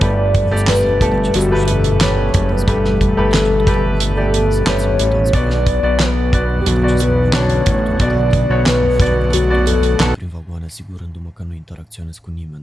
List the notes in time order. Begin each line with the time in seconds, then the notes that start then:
0.01 G1 G2 B2 G3 A3 G4 B4 D5, kick, closed hi-hat
0.34 kick, closed hi-hat
0.51 G1 A3 G4 D5
0.67 G1 B4, snare, clap, closed hi-hat
1.01 A3 G4 A4, kick, closed hi-hat
1.34 G1 F#4, closed hi-hat
1.51 A3 G4 B4
1.68 A4, closed hi-hat
1.84 closed hi-hat
2.01 A3 G4 B4 C#5, snare, clap, closed hi-hat
2.34 F#1, kick, closed hi-hat
2.52 B4
2.67 G1 G2 A3 B3 G4 A4 B4, kick, closed hi-hat
2.85 snare
3.01 kick, closed hi-hat
3.17 G1 A3 G4 B4
3.34 G1, snare, clap, closed hi-hat
3.67 A3 G4 B4, kick, closed hi-hat
4.00 closed hi-hat
4.17 A3 G4 D5
4.34 A4, closed hi-hat
4.66 G1 A3 G4 B4 C#5, snare, clap, closed hi-hat
4.99 A1, closed hi-hat
5.33 B1 B2 D3 B3 F#4 D5, kick, closed hi-hat
5.50 snare
5.67 kick, closed hi-hat
5.83 B1 B3 F#4 D5
5.99 B1 B4, snare, clap, closed hi-hat
6.33 B3 F#4 D5, kick, closed hi-hat
6.60 G4
6.66 B1 F#4, closed hi-hat
6.83 B3 F#4 D5
7.00 B4, closed hi-hat
7.33 B3 D4 F#4 C#5, snare, clap, closed hi-hat
7.49 closed hi-hat
7.66 A1, kick, closed hi-hat
8.00 B1 B2 A3 B3 F#4 D5, kick, closed hi-hat
8.33 kick, closed hi-hat
8.50 B1 B3 F#4 C#5
8.66 B1 B4, snare, clap, closed hi-hat
9.00 B3 F#4 D5, kick, closed hi-hat
9.33 F#4, closed hi-hat
9.50 B3 F#4 D5
9.67 A4, closed hi-hat
9.83 closed hi-hat
10.00 B1 B3 F#4 A4 B4, snare, clap, closed hi-hat